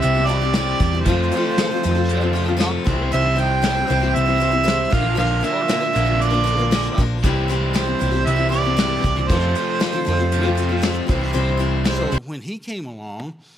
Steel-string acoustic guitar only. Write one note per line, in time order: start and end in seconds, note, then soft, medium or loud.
0.00 0.16 C4 soft
0.00 0.14 E4 soft
0.00 0.13 G4 medium
0.14 0.27 C4 soft
0.14 0.28 E4 soft
0.14 0.28 G4 soft
0.27 0.41 G3 medium
0.27 0.41 C4 medium
0.27 0.42 E4 medium
0.27 0.40 G4 medium
0.42 0.55 C4 soft
0.42 0.55 E4 soft
0.42 0.54 G4 medium
0.55 0.81 C3 medium
0.55 0.79 G3 medium
0.55 0.80 C4 medium
0.55 0.81 E4 medium
0.55 0.81 G4 medium
0.80 0.93 G3 medium
0.80 0.94 C4 medium
0.80 0.93 E4 medium
0.80 0.92 G4 medium
0.93 1.07 C4 soft
0.93 1.07 E4 soft
0.93 1.06 G4 soft
1.07 1.32 F3 medium
1.07 1.33 C4 medium
1.07 1.33 F4 medium
1.07 1.33 A4 medium
1.34 1.58 F3 medium
1.34 1.57 C4 medium
1.34 1.59 F4 medium
1.34 1.59 A4 medium
1.59 1.71 F3 medium
1.59 1.71 C4 medium
1.59 1.71 F4 medium
1.59 1.70 A4 medium
1.71 1.83 C4 soft
1.71 1.84 F4 soft
1.71 1.84 A4 soft
1.83 1.96 F3 medium
1.83 1.97 C4 medium
1.83 1.95 F4 medium
1.83 1.94 A4 medium
1.95 2.22 C4 soft
1.95 2.21 F4 soft
1.95 2.20 A4 medium
2.21 2.33 C4 medium
2.21 2.34 F4 soft
2.21 2.34 A4 medium
2.33 2.47 F3 medium
2.33 2.47 C4 medium
2.33 2.47 F4 medium
2.33 2.44 A4 medium
2.46 2.56 C4 soft
2.46 2.57 F4 medium
2.46 2.58 A4 medium
2.57 2.84 F3 medium
2.57 2.84 C4 medium
2.57 2.85 F4 loud
2.57 2.86 A4 medium
2.84 3.11 G3 medium
2.84 3.12 C4 medium
2.84 3.12 E4 medium
2.84 3.13 C5 medium
3.12 3.37 C3 medium
3.12 3.34 G3 medium
3.12 3.35 C4 medium
3.12 3.37 E4 medium
3.12 3.38 C5 medium
3.36 3.61 G3 medium
3.36 3.61 C4 medium
3.36 3.62 E4 medium
3.36 3.63 C5 medium
3.62 3.75 C3 medium
3.62 3.76 G3 medium
3.62 3.76 C4 medium
3.62 3.76 E4 medium
3.62 3.73 C5 medium
3.75 3.89 E4 soft
3.75 3.88 C5 medium
3.79 3.87 C4 soft
3.87 4.01 G3 medium
3.87 4.01 C4 medium
3.87 4.01 E4 medium
3.87 3.99 C5 medium
4.00 4.28 C4 soft
4.00 4.26 E4 soft
4.00 4.24 C5 soft
4.25 4.39 E4 medium
4.25 4.39 C5 medium
4.30 4.39 C4 soft
4.38 4.52 G3 medium
4.38 4.53 C4 medium
4.38 4.51 E4 medium
4.38 4.50 C5 medium
4.51 4.63 C4 soft
4.51 4.64 E4 soft
4.51 4.64 C5 medium
4.63 4.91 C3 medium
4.63 4.90 G3 medium
4.63 4.91 C4 medium
4.63 4.91 E4 medium
4.63 4.92 C5 medium
4.90 5.16 F3 medium
4.90 5.16 A#3 medium
4.90 5.16 D4 medium
4.90 5.16 A#4 medium
5.15 5.42 A#2 medium
5.15 5.43 D3 medium
5.15 5.40 F3 medium
5.15 5.41 A#3 medium
5.15 5.43 D4 medium
5.15 5.43 A#4 medium
5.41 5.68 F3 medium
5.41 5.69 A#3 medium
5.41 5.69 D4 medium
5.45 5.70 A#4 medium
5.68 5.82 A#2 medium
5.68 5.82 D3 medium
5.68 5.82 F3 medium
5.68 5.82 A#3 medium
5.68 5.80 D4 medium
5.68 5.79 A#4 medium
5.80 5.92 F3 soft
5.80 5.94 A#3 soft
5.80 5.94 D4 soft
5.80 5.94 A#4 soft
5.93 6.07 F3 medium
5.93 6.06 A#3 medium
5.93 6.05 D4 medium
5.93 6.03 A#4 medium
6.05 6.33 F3 soft
6.05 6.32 A#3 soft
6.05 6.31 D4 soft
6.05 6.29 A#4 soft
6.30 6.42 F3 soft
6.30 6.43 A#3 medium
6.30 6.44 D4 soft
6.30 6.45 A#4 medium
6.44 6.58 F3 medium
6.44 6.58 A#3 medium
6.44 6.57 D4 medium
6.44 6.55 A#4 medium
6.57 6.71 A#3 soft
6.57 6.71 D4 soft
6.57 6.71 A#4 soft
6.61 6.71 F3 soft
6.71 6.97 A#2 medium
6.71 6.98 D3 medium
6.71 6.97 F3 medium
6.71 6.98 A#3 medium
6.71 6.98 D4 medium
6.71 6.99 A#4 medium
6.98 7.23 F3 medium
6.98 7.24 A#3 medium
6.98 7.24 D4 medium
6.98 7.25 A#4 medium
7.24 7.49 C3 medium
7.24 7.47 G3 medium
7.24 7.48 C4 medium
7.24 7.49 E4 medium
7.24 7.50 G4 medium
7.48 7.73 G3 medium
7.48 7.73 C4 medium
7.48 7.74 E4 medium
7.48 7.74 G4 medium
7.73 7.87 C3 medium
7.73 7.87 G3 medium
7.73 7.87 C4 medium
7.73 7.86 E4 medium
7.73 7.85 G4 medium
7.86 7.99 C4 soft
7.86 8.00 E4 soft
7.86 8.00 G4 soft
7.99 8.13 G3 medium
7.99 8.13 C4 medium
7.99 8.12 E4 medium
7.99 8.10 G4 medium
8.11 8.38 C4 soft
8.11 8.37 E4 soft
8.11 8.35 G4 soft
8.36 8.49 C4 soft
8.36 8.51 E4 soft
8.36 8.51 G4 medium
8.49 8.63 G3 medium
8.49 8.64 C4 medium
8.49 8.64 E4 medium
8.49 8.62 G4 medium
8.63 8.77 C4 soft
8.63 8.77 E4 medium
8.63 8.77 G4 soft
8.77 9.03 C3 medium
8.77 9.01 G3 medium
8.77 9.03 C4 medium
8.77 9.04 E4 medium
8.77 9.04 G4 medium
9.03 9.16 G3 medium
9.03 9.17 C4 medium
9.03 9.17 E4 medium
9.03 9.15 G4 medium
9.16 9.29 C4 soft
9.16 9.30 E4 soft
9.16 9.29 G4 soft
9.29 9.54 F3 medium
9.29 9.55 C4 medium
9.29 9.56 F4 medium
9.29 9.56 A4 medium
9.55 9.79 F3 soft
9.55 9.79 C4 medium
9.55 9.80 F4 medium
9.55 9.81 A4 medium
9.80 9.93 F3 medium
9.80 9.93 C4 medium
9.80 9.92 F4 medium
9.80 9.91 A4 medium
9.92 10.05 C4 soft
9.92 10.06 F4 medium
9.92 10.06 A4 medium
10.05 10.18 F3 medium
10.05 10.19 C4 medium
10.05 10.17 F4 medium
10.05 10.16 A4 medium
10.17 10.46 C4 soft
10.17 10.44 F4 soft
10.17 10.42 A4 medium
10.43 10.57 F4 medium
10.43 10.57 A4 medium
10.47 10.56 C4 soft
10.55 10.69 F3 medium
10.55 10.70 C4 medium
10.55 10.69 F4 medium
10.55 10.68 A4 medium
10.69 10.81 C4 soft
10.69 10.83 F4 medium
10.69 10.83 A4 medium
10.82 11.06 F3 medium
10.82 11.07 C4 medium
10.82 11.09 F4 loud
10.82 11.09 A4 medium
11.07 11.21 G3 medium
11.07 11.21 C4 medium
11.07 11.20 E4 medium
11.07 11.18 C5 medium
11.19 11.32 C4 soft
11.19 11.33 E4 soft
11.19 11.33 C5 soft
11.32 11.59 C3 medium
11.32 11.56 G3 medium
11.32 11.58 C4 medium
11.32 11.59 E4 medium
11.32 11.59 C5 medium
11.57 11.84 G3 medium
11.57 11.85 C4 medium
11.57 11.85 E4 medium
11.57 11.86 C5 medium
11.84 11.98 C3 medium
11.84 11.99 G3 medium
11.84 11.99 C4 medium
11.84 11.99 E4 medium
11.84 11.97 C5 medium
11.98 12.11 C4 soft
11.98 12.11 E4 soft
11.98 12.11 C5 medium
12.11 12.18 G3 medium
12.11 12.18 C4 medium
12.11 12.18 E4 medium
12.11 12.18 C5 medium